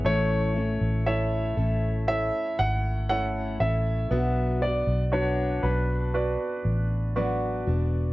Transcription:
X:1
M:4/4
L:1/16
Q:1/4=59
K:A
V:1 name="Grand piano"
c4 e4 e2 f2 f2 e2- | e2 d2 c2 B6 z4 |]
V:2 name="Grand piano"
A,4 [EAc]4 [EAc]4 [EAc]4 | B,4 [DFB]4 [FBd]4 [FBd]4 |]
V:3 name="Steel-string acoustic guitar"
[A,,E,A,CEA]2 [A,CEA]2 [A,CEA]2 [A,CEA]6 [A,CEA]2 [A,CEA]2 | [B,,F,B,DF]2 [B,DF]2 [F,B,DF]2 [B,DF]6 [F,B,DF]2 [B,DF]2 |]
V:4 name="Fingered electric bass" clef=bass
A,,,3 A,,,3 A,,,3 z G,,,4 A,,,2 | B,,,3 B,,,3 B,,,3 z A,,,4 E,,,2 |]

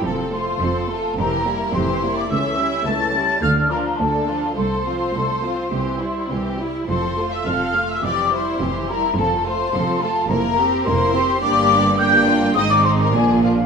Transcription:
X:1
M:4/4
L:1/16
Q:1/4=106
K:F
V:1 name="Flute section"
a2 c'4 a2 b4 c'3 d' | e'4 a'4 f'2 b2 a4 | c'12 z4 | c'3 e' f'3 e' d'2 c'4 b2 |
a2 c'4 a2 b4 c'4 | [K:Gphr] d'4 g'4 e' d' c' b a2 f2 |]
V:2 name="Violin section"
A2 c4 A2 B4 c3 d | e4 a4 f2 B2 A4 | c12 z4 | c3 e f3 e d2 c4 B2 |
A2 c4 A2 B4 c4 | [K:Gphr] d4 g4 e d c B A2 F2 |]
V:3 name="Violin section"
A2 F2 A2 F2 G2 E2 G2 E2 | ^C2 E2 C2 E2 D2 F2 D2 F2 | A2 F2 A2 F2 G2 E2 G2 E2 | A2 F2 A2 F2 G2 E2 G2 E2 |
A2 F2 A2 F2 B2 G2 B2 G2 | [K:Gphr] G4 G2 F2 E4 D4 |]
V:4 name="Viola section"
[F,C]2 A,2 [F,C]2 A,2 [E,C]2 [G,B,]2 [E,C]2 [G,B,]2 | [E,A,]2 [G,^C]2 [E,A,]2 [G,C]2 [D,A,]2 [F,D]2 [D,A,]2 [F,D]2 | A,2 [F,C]2 A,2 [F,C]2 [E,C]2 [G,E]2 [E,C]2 [G,E]2 | [F,C]2 A,2 [F,C]2 A,2 [E,C]2 [G,E]2 [E,C]2 [G,E]2 |
[F,C]2 A,2 [F,C]2 A,2 [B,E]2 [CG]2 [B,E]2 [CG]2 | [K:Gphr] [B,D]4 [B,D]4 [A,C]4 [F,B,]4 |]
V:5 name="Cello section" clef=bass
F,,4 F,,4 F,,4 F,,4 | ^C,,4 C,,4 D,,4 D,,4 | C,,4 C,,4 C,,4 C,,4 | F,,4 F,,4 F,,4 F,,4 |
F,,4 F,,4 F,,4 F,,4 | [K:Gphr] G,,8 A,,4 B,,4 |]
V:6 name="Double bass section" clef=bass
F,,,4 F,,,4 F,,,4 F,,,4 | ^C,,4 C,,4 D,,4 D,,4 | C,,4 C,,4 C,,4 C,,4 | F,,,4 F,,,4 F,,,4 F,,,4 |
F,,,4 F,,,4 F,,,4 F,,,4 | [K:Gphr] G,,,8 A,,,4 B,,,4 |]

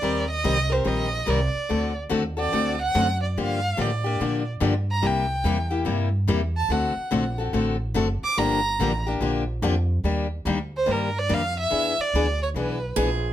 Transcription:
X:1
M:4/4
L:1/8
Q:"Swing" 1/4=144
K:Gm
V:1 name="Violin"
d e2 c e2 d2- | d z2 d2 ^f2 d | f2 d3 z2 b | g3 z4 a |
^f3 z4 d' | b3 z4 z | z3 c B d f =e- | =e d2 ^c =B2 z2 |]
V:2 name="Steel-string acoustic guitar"
z8 | z8 | z8 | z8 |
z8 | z8 | z8 | z6 ^G2 |]
V:3 name="Steel-string acoustic guitar"
[E,G,CGB] z [E,G,CGB] [CGB] [E,G,CGB] z [E,G,CGB] z | [D,A,C^FA] z [D,A,CFA] [CFA] [D,A,CFA] z [D,A,CFA] z | [D,F,B,DG] z [D,F,B,DG] [B,DG] [D,F,B,DG] z [D,F,B,DG] z | [C,G,B,=EG] z [C,G,B,EG] [B,EG] [C,G,B,EG] z [C,G,B,EG] z |
[D,A,C^FA] z [D,A,CFA] [CFA] [D,A,CFA] z [D,A,CFA] z | [D,F,B,DG] z [D,F,B,DG] [B,DG] [D,F,B,DG] z [D,F,B,DG] z | [E,G,B,DG] z [E,G,B,DG] z [E,G,B,DG] z [E,G,B,DG] z | [=E,=B,D^G] z [E,B,DG] z [E,B,DG] z [E,B,DG] z |]
V:4 name="Upright bass" clef=bass
E,,2 C,,2 B,,,2 C,, z | D,,2 E,,2 D,,2 ^F,,2 | G,,2 A,,2 B,,2 G,,2 | C,,2 =E,,2 G,,2 E,,2 |
D,, z B,,,2 A,,,2 ^F,,, z | G,,,2 A,,,2 B,,,2 F,,2 | E,,2 D,,2 G,,2 F,,2 | =E,, z D,,2 =B,,,2 _B,,,2 |]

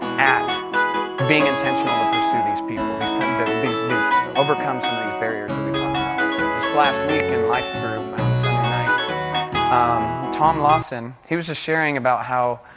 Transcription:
X:1
M:3/4
L:1/16
Q:"Swing" 1/4=132
K:E
V:1 name="Mandolin"
z2 G2 F2 B2 B2 c2 | c2 G3/2 A/2 G2 G4 z2 | z2 F2 E2 A2 A2 B2 | B2 F4 F4 z2 |
z2 G2 F2 B3/2 c/2 B2 c2 | c2 A4 A4 z2 | z2 G2 F2 B c B2 F2 | G8 z2 G2 |]
V:2 name="Trumpet"
z2 E2 B,2 G2 G2 A2 | G2 E3/2 F/2 E2 E4 z2 | z2 D2 C2 F2 E2 G2 | F2 D4 D4 z2 |
z2 E2 C2 G3/2 A/2 G2 A2 | A2 F4 F4 z2 | z2 E2 D2 G A F2 D2 | E8 z4 |]
V:3 name="Nylon-string guitar"
[E,,B,,E,G,B,F]4 [E,G,B,F]2 [E,G,B,F]2 [E,G,B,F]4 | [C,E,G,CE]4 [E,G,CE]4 [E,G,CE]4 | [A,,E,A,CE]4 [E,A,CE]2 [A,CE]2 [E,A,CE]2 [A,CE]2 | [B,,F,B,DF]4 [F,B,DF]2 [B,DF]2 [F,B,DF]2 [B,DF]2 |
[C,E,G,CE]4 [E,G,CE]2 [G,CE]2 [E,G,CE]4 | [F,,C,F,A,CF]4 [F,A,CF]4 [F,A,CF]2 [F,A,CF]2 | [B,,F,B,DF]4 [F,B,DF]2 [B,DF]2 [F,B,DF]2 [B,DF]2 | [E,,B,,E,G,B,F]4 [E,G,B,F]2 [E,G,B,F]2 [E,G,B,F]4 |]
V:4 name="Upright bass" clef=bass
z12 | z12 | z12 | z12 |
C,,8 E,,4 | F,,8 A,,4 | B,,,8 D,,4 | E,,8 C,,2 B,,,2 |]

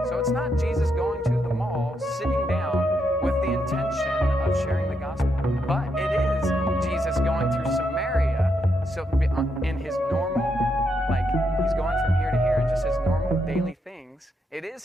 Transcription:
X:1
M:4/4
L:1/8
Q:1/4=122
K:C#dor
V:1 name="Analog synth lead"
B2 A4- A z | c2 d2 c3 e | d c3 z4 | d2 c2 e4- |
e6 z2 | c2 g2 f2 e2 | f2 d2 c3 z |]
V:2 name="Synth arpeggio sound" clef=bass
z B,, D,, D,, z B,, A,, B,, | z C,, F,, F,, z C,, B,, C, | z C,, F,, F,, z C,, B,, C, | z C,, F,, F,, z C,, B,, C, |
z C,, F,, F,, z C,, C, C,, | z F,, B,, B,, z F,, E, F, | z F,, B,, B,, z F,, E, F, |]
V:3 name="Analog synth bass" clef=bass
B,,,8 | C,,8- | C,,8- | C,,8- |
C,,8 | F,,,8- | F,,,8 |]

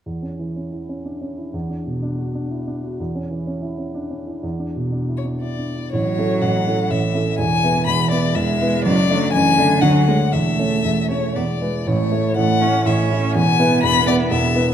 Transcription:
X:1
M:3/4
L:1/8
Q:1/4=123
K:A
V:1 name="Violin"
z6 | z6 | z6 | z3 c d2 |
c2 f2 e2 | g2 b d e2 | d2 g2 f2 | e3 c d2 |
c2 f2 e2 | g2 b d e2 |]
V:2 name="Grand piano"
(3E,, C E, (3C E C (3D C E | (3E,, D B,, (3D F D (3E D F | (3E,, C E, (3C E C (3D C E | (3E,, D B,, (3D E D (3E D E |
[A,,,A,,] [CEA] [A,,,A,,] [CEA] [A,,,A,,] [CEA] | [E,,,E,,] [B,EB] [E,,,E,,] [B,EB] [E,,,E,,] [B,EB] | [F,,,F,,] [A,Dd] [F,,,F,,] [A,Dd] [D,,D,] [A,Dc] | [E,,,E,,] [A,Cc] [E,,,E,,] [A,Cc] [E,,,E,,] [G,EB] |
[A,,,A,,] [A,Ec] [A,,,A,,] [A,Ec] [A,,,A,,] [A,Ec] | [E,,,E,,] [B,EB] [E,,,E,,] [B,EB] [E,,,E,,] [B,EB] |]
V:3 name="Cello" clef=bass
z6 | z6 | z6 | z6 |
F,4 E,2 | E,4 G,2 | F, F, E, D, F, G, | A,4 B, z |
A,2 A, C C2 | B,6 |]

